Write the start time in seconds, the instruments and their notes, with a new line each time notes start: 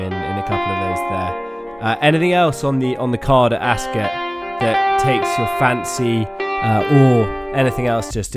0.11 nylon-string guitar G2, twelve-string acoustic guitar G4
0.50 nylon-string guitar G3, twelve-string acoustic guitar F4
0.91 nylon-string guitar C#4
1.29 nylon-string guitar A#3
1.67 nylon-string guitar C#4
2.08 nylon-string guitar G3
2.46 nylon-string guitar A#3
2.84 nylon-string guitar C#4
3.24 nylon-string guitar C3
3.63 nylon-string guitar G3, twelve-string acoustic guitar C4
4.02 nylon-string guitar C3, twelve-string acoustic guitar F4
4.42 nylon-string guitar G3
4.61 twelve-string acoustic guitar G4
4.67 twelve-string acoustic guitar F4
4.74 twelve-string acoustic guitar G4
4.79 nylon-string guitar C3
5.18 nylon-string guitar G3
5.22 twelve-string acoustic guitar F4
5.58 nylon-string guitar C3
5.97 nylon-string guitar G3
6.39 nylon-string guitar G2, twelve-string acoustic guitar G4
6.80 nylon-string guitar D3, twelve-string acoustic guitar G4
7.20 nylon-string guitar D4
7.60 nylon-string guitar F4
7.99 nylon-string guitar D4